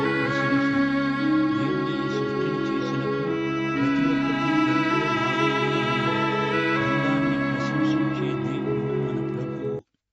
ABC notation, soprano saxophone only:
X:1
M:7/4
L:1/8
Q:1/4=129
K:C#m
V:1 name="Soprano saxophone"
B c6 z6 z | z2 B2 G2 B A G2 G2 A2 | B c6 z6 z |]